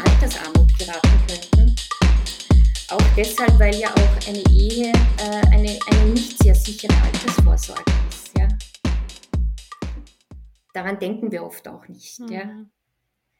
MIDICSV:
0, 0, Header, 1, 2, 480
1, 0, Start_track
1, 0, Tempo, 487805
1, 1505, Time_signature, 4, 2, 24, 8
1, 12744, End_track
2, 0, Start_track
2, 0, Title_t, "Drums"
2, 59, Note_on_c, 9, 38, 121
2, 60, Note_on_c, 9, 42, 36
2, 64, Note_on_c, 9, 36, 104
2, 66, Note_on_c, 9, 54, 47
2, 157, Note_off_c, 9, 38, 0
2, 159, Note_off_c, 9, 42, 0
2, 162, Note_off_c, 9, 36, 0
2, 164, Note_off_c, 9, 54, 0
2, 203, Note_on_c, 9, 54, 22
2, 301, Note_off_c, 9, 54, 0
2, 302, Note_on_c, 9, 46, 107
2, 307, Note_on_c, 9, 54, 75
2, 400, Note_off_c, 9, 46, 0
2, 406, Note_off_c, 9, 54, 0
2, 438, Note_on_c, 9, 42, 50
2, 443, Note_on_c, 9, 54, 35
2, 536, Note_off_c, 9, 42, 0
2, 541, Note_on_c, 9, 42, 69
2, 542, Note_off_c, 9, 54, 0
2, 544, Note_on_c, 9, 36, 116
2, 547, Note_on_c, 9, 54, 47
2, 640, Note_off_c, 9, 42, 0
2, 642, Note_off_c, 9, 36, 0
2, 646, Note_off_c, 9, 54, 0
2, 679, Note_on_c, 9, 42, 35
2, 685, Note_on_c, 9, 54, 22
2, 778, Note_off_c, 9, 42, 0
2, 782, Note_on_c, 9, 46, 108
2, 783, Note_off_c, 9, 54, 0
2, 787, Note_on_c, 9, 54, 80
2, 880, Note_off_c, 9, 46, 0
2, 886, Note_off_c, 9, 54, 0
2, 919, Note_on_c, 9, 42, 51
2, 925, Note_on_c, 9, 54, 34
2, 1017, Note_off_c, 9, 42, 0
2, 1021, Note_on_c, 9, 38, 112
2, 1023, Note_off_c, 9, 54, 0
2, 1023, Note_on_c, 9, 42, 65
2, 1025, Note_on_c, 9, 36, 113
2, 1028, Note_on_c, 9, 54, 45
2, 1119, Note_off_c, 9, 38, 0
2, 1121, Note_off_c, 9, 42, 0
2, 1123, Note_off_c, 9, 36, 0
2, 1127, Note_off_c, 9, 54, 0
2, 1167, Note_on_c, 9, 54, 23
2, 1265, Note_off_c, 9, 54, 0
2, 1265, Note_on_c, 9, 46, 109
2, 1271, Note_on_c, 9, 54, 85
2, 1333, Note_on_c, 9, 42, 63
2, 1364, Note_off_c, 9, 46, 0
2, 1369, Note_off_c, 9, 54, 0
2, 1400, Note_off_c, 9, 42, 0
2, 1400, Note_on_c, 9, 42, 53
2, 1406, Note_on_c, 9, 54, 36
2, 1499, Note_off_c, 9, 42, 0
2, 1504, Note_off_c, 9, 54, 0
2, 1504, Note_on_c, 9, 42, 68
2, 1505, Note_on_c, 9, 36, 117
2, 1509, Note_on_c, 9, 54, 49
2, 1602, Note_off_c, 9, 42, 0
2, 1604, Note_off_c, 9, 36, 0
2, 1608, Note_off_c, 9, 54, 0
2, 1646, Note_on_c, 9, 54, 24
2, 1745, Note_off_c, 9, 54, 0
2, 1745, Note_on_c, 9, 46, 103
2, 1750, Note_on_c, 9, 54, 81
2, 1843, Note_off_c, 9, 46, 0
2, 1849, Note_off_c, 9, 54, 0
2, 1880, Note_on_c, 9, 42, 52
2, 1880, Note_on_c, 9, 76, 66
2, 1886, Note_on_c, 9, 54, 34
2, 1979, Note_off_c, 9, 42, 0
2, 1979, Note_off_c, 9, 76, 0
2, 1984, Note_on_c, 9, 38, 118
2, 1985, Note_off_c, 9, 54, 0
2, 1985, Note_on_c, 9, 36, 103
2, 1986, Note_on_c, 9, 42, 36
2, 1992, Note_on_c, 9, 54, 50
2, 2083, Note_off_c, 9, 38, 0
2, 2084, Note_off_c, 9, 36, 0
2, 2084, Note_off_c, 9, 42, 0
2, 2090, Note_off_c, 9, 54, 0
2, 2128, Note_on_c, 9, 54, 23
2, 2226, Note_on_c, 9, 46, 94
2, 2227, Note_off_c, 9, 54, 0
2, 2232, Note_on_c, 9, 54, 82
2, 2324, Note_off_c, 9, 46, 0
2, 2330, Note_off_c, 9, 54, 0
2, 2361, Note_on_c, 9, 42, 57
2, 2367, Note_on_c, 9, 54, 35
2, 2460, Note_off_c, 9, 42, 0
2, 2465, Note_off_c, 9, 54, 0
2, 2466, Note_on_c, 9, 36, 116
2, 2469, Note_on_c, 9, 42, 66
2, 2474, Note_on_c, 9, 54, 49
2, 2565, Note_off_c, 9, 36, 0
2, 2567, Note_off_c, 9, 42, 0
2, 2573, Note_off_c, 9, 54, 0
2, 2605, Note_on_c, 9, 42, 37
2, 2611, Note_on_c, 9, 54, 24
2, 2703, Note_off_c, 9, 42, 0
2, 2708, Note_on_c, 9, 46, 106
2, 2709, Note_off_c, 9, 54, 0
2, 2713, Note_on_c, 9, 54, 82
2, 2806, Note_off_c, 9, 46, 0
2, 2812, Note_off_c, 9, 54, 0
2, 2843, Note_on_c, 9, 42, 55
2, 2849, Note_on_c, 9, 54, 36
2, 2942, Note_off_c, 9, 42, 0
2, 2945, Note_on_c, 9, 38, 117
2, 2946, Note_on_c, 9, 36, 98
2, 2946, Note_on_c, 9, 42, 64
2, 2947, Note_off_c, 9, 54, 0
2, 2952, Note_on_c, 9, 54, 47
2, 3043, Note_off_c, 9, 38, 0
2, 3044, Note_off_c, 9, 36, 0
2, 3045, Note_off_c, 9, 42, 0
2, 3050, Note_off_c, 9, 54, 0
2, 3088, Note_on_c, 9, 54, 23
2, 3186, Note_off_c, 9, 54, 0
2, 3186, Note_on_c, 9, 46, 105
2, 3192, Note_on_c, 9, 54, 85
2, 3255, Note_on_c, 9, 42, 68
2, 3284, Note_off_c, 9, 46, 0
2, 3290, Note_off_c, 9, 54, 0
2, 3323, Note_off_c, 9, 42, 0
2, 3323, Note_on_c, 9, 42, 56
2, 3323, Note_on_c, 9, 76, 87
2, 3328, Note_on_c, 9, 54, 35
2, 3421, Note_off_c, 9, 42, 0
2, 3421, Note_off_c, 9, 76, 0
2, 3425, Note_on_c, 9, 36, 124
2, 3427, Note_off_c, 9, 54, 0
2, 3427, Note_on_c, 9, 42, 69
2, 3432, Note_on_c, 9, 54, 51
2, 3524, Note_off_c, 9, 36, 0
2, 3525, Note_off_c, 9, 42, 0
2, 3531, Note_off_c, 9, 54, 0
2, 3567, Note_on_c, 9, 54, 25
2, 3665, Note_off_c, 9, 54, 0
2, 3665, Note_on_c, 9, 46, 100
2, 3670, Note_on_c, 9, 54, 82
2, 3763, Note_off_c, 9, 46, 0
2, 3769, Note_off_c, 9, 54, 0
2, 3800, Note_on_c, 9, 42, 55
2, 3800, Note_on_c, 9, 76, 71
2, 3805, Note_on_c, 9, 54, 35
2, 3898, Note_off_c, 9, 42, 0
2, 3898, Note_off_c, 9, 76, 0
2, 3903, Note_on_c, 9, 38, 123
2, 3904, Note_off_c, 9, 54, 0
2, 3904, Note_on_c, 9, 42, 40
2, 3905, Note_on_c, 9, 36, 104
2, 3910, Note_on_c, 9, 54, 51
2, 4001, Note_off_c, 9, 38, 0
2, 4003, Note_off_c, 9, 36, 0
2, 4003, Note_off_c, 9, 42, 0
2, 4009, Note_off_c, 9, 54, 0
2, 4046, Note_on_c, 9, 54, 24
2, 4144, Note_off_c, 9, 54, 0
2, 4144, Note_on_c, 9, 46, 101
2, 4150, Note_on_c, 9, 54, 81
2, 4243, Note_off_c, 9, 46, 0
2, 4249, Note_off_c, 9, 54, 0
2, 4277, Note_on_c, 9, 42, 58
2, 4283, Note_on_c, 9, 54, 38
2, 4375, Note_off_c, 9, 42, 0
2, 4381, Note_off_c, 9, 54, 0
2, 4383, Note_on_c, 9, 42, 71
2, 4385, Note_on_c, 9, 36, 118
2, 4389, Note_on_c, 9, 54, 48
2, 4481, Note_off_c, 9, 42, 0
2, 4483, Note_off_c, 9, 36, 0
2, 4487, Note_off_c, 9, 54, 0
2, 4519, Note_on_c, 9, 42, 39
2, 4525, Note_on_c, 9, 54, 24
2, 4618, Note_off_c, 9, 42, 0
2, 4623, Note_off_c, 9, 54, 0
2, 4625, Note_on_c, 9, 46, 101
2, 4630, Note_on_c, 9, 54, 87
2, 4723, Note_off_c, 9, 46, 0
2, 4729, Note_off_c, 9, 54, 0
2, 4760, Note_on_c, 9, 42, 57
2, 4765, Note_on_c, 9, 54, 38
2, 4858, Note_off_c, 9, 42, 0
2, 4862, Note_on_c, 9, 38, 114
2, 4863, Note_on_c, 9, 42, 67
2, 4864, Note_off_c, 9, 54, 0
2, 4864, Note_on_c, 9, 36, 103
2, 4869, Note_on_c, 9, 54, 48
2, 4960, Note_off_c, 9, 38, 0
2, 4962, Note_off_c, 9, 36, 0
2, 4962, Note_off_c, 9, 42, 0
2, 4967, Note_off_c, 9, 54, 0
2, 5005, Note_on_c, 9, 54, 22
2, 5101, Note_on_c, 9, 46, 104
2, 5104, Note_off_c, 9, 54, 0
2, 5107, Note_on_c, 9, 54, 89
2, 5170, Note_on_c, 9, 42, 68
2, 5199, Note_off_c, 9, 46, 0
2, 5205, Note_off_c, 9, 54, 0
2, 5238, Note_off_c, 9, 42, 0
2, 5238, Note_on_c, 9, 42, 56
2, 5244, Note_on_c, 9, 54, 34
2, 5336, Note_off_c, 9, 42, 0
2, 5342, Note_off_c, 9, 54, 0
2, 5344, Note_on_c, 9, 36, 122
2, 5344, Note_on_c, 9, 42, 72
2, 5349, Note_on_c, 9, 54, 50
2, 5442, Note_off_c, 9, 36, 0
2, 5442, Note_off_c, 9, 42, 0
2, 5448, Note_off_c, 9, 54, 0
2, 5486, Note_on_c, 9, 54, 25
2, 5583, Note_on_c, 9, 46, 105
2, 5585, Note_off_c, 9, 54, 0
2, 5589, Note_on_c, 9, 54, 82
2, 5681, Note_off_c, 9, 46, 0
2, 5687, Note_off_c, 9, 54, 0
2, 5718, Note_on_c, 9, 42, 56
2, 5718, Note_on_c, 9, 76, 67
2, 5724, Note_on_c, 9, 54, 34
2, 5816, Note_off_c, 9, 42, 0
2, 5816, Note_off_c, 9, 76, 0
2, 5821, Note_on_c, 9, 38, 124
2, 5822, Note_off_c, 9, 54, 0
2, 5823, Note_on_c, 9, 42, 39
2, 5824, Note_on_c, 9, 36, 101
2, 5828, Note_on_c, 9, 54, 49
2, 5919, Note_off_c, 9, 38, 0
2, 5921, Note_off_c, 9, 42, 0
2, 5922, Note_off_c, 9, 36, 0
2, 5927, Note_off_c, 9, 54, 0
2, 5965, Note_on_c, 9, 54, 23
2, 6064, Note_off_c, 9, 54, 0
2, 6064, Note_on_c, 9, 46, 100
2, 6070, Note_on_c, 9, 54, 79
2, 6162, Note_off_c, 9, 46, 0
2, 6168, Note_off_c, 9, 54, 0
2, 6202, Note_on_c, 9, 42, 57
2, 6208, Note_on_c, 9, 54, 35
2, 6301, Note_off_c, 9, 42, 0
2, 6304, Note_on_c, 9, 36, 125
2, 6305, Note_on_c, 9, 42, 72
2, 6306, Note_off_c, 9, 54, 0
2, 6311, Note_on_c, 9, 54, 48
2, 6402, Note_off_c, 9, 36, 0
2, 6403, Note_off_c, 9, 42, 0
2, 6409, Note_off_c, 9, 54, 0
2, 6442, Note_on_c, 9, 42, 39
2, 6448, Note_on_c, 9, 54, 24
2, 6540, Note_off_c, 9, 42, 0
2, 6543, Note_on_c, 9, 46, 110
2, 6546, Note_off_c, 9, 54, 0
2, 6549, Note_on_c, 9, 54, 86
2, 6642, Note_off_c, 9, 46, 0
2, 6648, Note_off_c, 9, 54, 0
2, 6681, Note_on_c, 9, 42, 58
2, 6687, Note_on_c, 9, 54, 36
2, 6780, Note_off_c, 9, 42, 0
2, 6785, Note_off_c, 9, 54, 0
2, 6785, Note_on_c, 9, 36, 105
2, 6785, Note_on_c, 9, 38, 120
2, 6787, Note_on_c, 9, 42, 69
2, 6792, Note_on_c, 9, 54, 47
2, 6883, Note_off_c, 9, 36, 0
2, 6883, Note_off_c, 9, 38, 0
2, 6885, Note_off_c, 9, 42, 0
2, 6891, Note_off_c, 9, 54, 0
2, 6923, Note_on_c, 9, 38, 36
2, 6931, Note_on_c, 9, 54, 22
2, 7022, Note_off_c, 9, 38, 0
2, 7026, Note_on_c, 9, 38, 61
2, 7026, Note_on_c, 9, 46, 108
2, 7029, Note_off_c, 9, 54, 0
2, 7032, Note_on_c, 9, 54, 83
2, 7094, Note_on_c, 9, 42, 72
2, 7125, Note_off_c, 9, 38, 0
2, 7125, Note_off_c, 9, 46, 0
2, 7130, Note_off_c, 9, 54, 0
2, 7161, Note_off_c, 9, 42, 0
2, 7161, Note_on_c, 9, 38, 75
2, 7161, Note_on_c, 9, 42, 56
2, 7161, Note_on_c, 9, 76, 85
2, 7167, Note_on_c, 9, 54, 35
2, 7260, Note_off_c, 9, 38, 0
2, 7260, Note_off_c, 9, 42, 0
2, 7260, Note_off_c, 9, 76, 0
2, 7265, Note_off_c, 9, 54, 0
2, 7266, Note_on_c, 9, 36, 116
2, 7266, Note_on_c, 9, 42, 66
2, 7364, Note_off_c, 9, 36, 0
2, 7364, Note_off_c, 9, 42, 0
2, 7507, Note_on_c, 9, 46, 96
2, 7605, Note_off_c, 9, 46, 0
2, 7640, Note_on_c, 9, 42, 53
2, 7640, Note_on_c, 9, 76, 62
2, 7739, Note_off_c, 9, 42, 0
2, 7739, Note_off_c, 9, 76, 0
2, 7746, Note_on_c, 9, 36, 101
2, 7746, Note_on_c, 9, 38, 126
2, 7747, Note_on_c, 9, 42, 39
2, 7844, Note_off_c, 9, 36, 0
2, 7844, Note_off_c, 9, 38, 0
2, 7846, Note_off_c, 9, 42, 0
2, 7986, Note_on_c, 9, 46, 103
2, 8084, Note_off_c, 9, 46, 0
2, 8125, Note_on_c, 9, 42, 54
2, 8223, Note_off_c, 9, 42, 0
2, 8226, Note_on_c, 9, 36, 120
2, 8228, Note_on_c, 9, 42, 67
2, 8324, Note_off_c, 9, 36, 0
2, 8327, Note_off_c, 9, 42, 0
2, 8364, Note_on_c, 9, 42, 35
2, 8462, Note_off_c, 9, 42, 0
2, 8467, Note_on_c, 9, 46, 100
2, 8565, Note_off_c, 9, 46, 0
2, 8605, Note_on_c, 9, 42, 56
2, 8703, Note_off_c, 9, 42, 0
2, 8706, Note_on_c, 9, 36, 100
2, 8707, Note_on_c, 9, 38, 115
2, 8708, Note_on_c, 9, 42, 64
2, 8804, Note_off_c, 9, 36, 0
2, 8805, Note_off_c, 9, 38, 0
2, 8807, Note_off_c, 9, 42, 0
2, 8948, Note_on_c, 9, 46, 102
2, 9016, Note_on_c, 9, 42, 64
2, 9046, Note_off_c, 9, 46, 0
2, 9084, Note_off_c, 9, 42, 0
2, 9084, Note_on_c, 9, 42, 52
2, 9182, Note_off_c, 9, 42, 0
2, 9186, Note_on_c, 9, 36, 127
2, 9187, Note_on_c, 9, 42, 66
2, 9284, Note_off_c, 9, 36, 0
2, 9285, Note_off_c, 9, 42, 0
2, 9425, Note_on_c, 9, 46, 98
2, 9524, Note_off_c, 9, 46, 0
2, 9561, Note_on_c, 9, 42, 48
2, 9561, Note_on_c, 9, 76, 60
2, 9659, Note_off_c, 9, 42, 0
2, 9659, Note_off_c, 9, 76, 0
2, 9664, Note_on_c, 9, 38, 118
2, 9666, Note_on_c, 9, 36, 100
2, 9666, Note_on_c, 9, 42, 37
2, 9763, Note_off_c, 9, 38, 0
2, 9764, Note_off_c, 9, 42, 0
2, 9765, Note_off_c, 9, 36, 0
2, 9907, Note_on_c, 9, 46, 103
2, 10006, Note_off_c, 9, 46, 0
2, 10043, Note_on_c, 9, 42, 51
2, 10141, Note_off_c, 9, 42, 0
2, 10146, Note_on_c, 9, 36, 113
2, 10146, Note_on_c, 9, 42, 68
2, 10245, Note_off_c, 9, 36, 0
2, 10245, Note_off_c, 9, 42, 0
2, 10280, Note_on_c, 9, 42, 35
2, 10378, Note_off_c, 9, 42, 0
2, 10385, Note_on_c, 9, 46, 98
2, 10483, Note_off_c, 9, 46, 0
2, 10522, Note_on_c, 9, 42, 49
2, 10522, Note_on_c, 9, 76, 72
2, 10621, Note_off_c, 9, 42, 0
2, 10621, Note_off_c, 9, 76, 0
2, 10623, Note_on_c, 9, 38, 113
2, 10625, Note_on_c, 9, 42, 63
2, 10626, Note_on_c, 9, 36, 104
2, 10722, Note_off_c, 9, 38, 0
2, 10724, Note_off_c, 9, 36, 0
2, 10724, Note_off_c, 9, 42, 0
2, 10865, Note_on_c, 9, 46, 101
2, 10934, Note_on_c, 9, 42, 60
2, 10963, Note_off_c, 9, 46, 0
2, 11002, Note_off_c, 9, 42, 0
2, 11002, Note_on_c, 9, 42, 51
2, 11100, Note_off_c, 9, 42, 0
2, 12744, End_track
0, 0, End_of_file